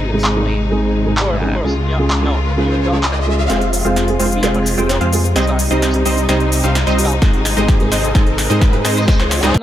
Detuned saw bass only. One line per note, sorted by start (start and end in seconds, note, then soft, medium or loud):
0.00 1.62 G#1 medium
1.64 3.48 C#2 medium
3.50 3.82 F1 medium
3.85 4.17 F1 medium
4.20 4.41 F1 loud
4.43 4.75 F1 loud
4.78 4.99 F1 loud
5.01 5.34 F2 loud
5.36 5.68 C2 medium
5.71 6.03 C2 loud
6.06 6.27 C2 medium
6.29 6.62 C2 loud
6.64 6.85 C2 loud
6.87 7.20 C2 loud
7.22 7.55 G#1 medium
7.57 7.89 G#1 loud
7.92 8.13 G#1 medium
8.15 8.48 G#1 loud
8.50 8.82 G#2 medium
8.85 9.06 G#2 loud
9.08 9.41 C#2 loud
9.43 9.52 C#2 loud
9.55 9.58 C#2 loud